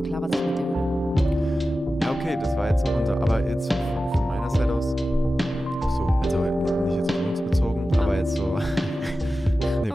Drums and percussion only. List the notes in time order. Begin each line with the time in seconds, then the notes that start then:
0.33 snare, closed hi-hat
1.17 kick, closed hi-hat
1.60 closed hi-hat, shaker
2.01 snare, closed hi-hat
2.44 shaker
2.70 kick
2.86 closed hi-hat
3.27 kick, shaker
3.71 snare, closed hi-hat
4.14 kick, shaker
4.55 kick, closed hi-hat
4.98 closed hi-hat, shaker
5.40 snare, closed hi-hat
5.82 shaker
6.08 kick
6.24 closed hi-hat
6.67 shaker
7.09 snare, closed hi-hat
7.52 kick, shaker
7.93 kick, closed hi-hat
8.36 closed hi-hat, shaker
8.77 snare, closed hi-hat
9.20 shaker
9.46 kick
9.61 closed hi-hat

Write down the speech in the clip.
klar, was ich mit dir will. Ja, okay, das war jetzt unser, aber jetzt von, von meiner Seite aus, ach so, also nicht jetzt auf uns bezogen, aber jetzt so. nee,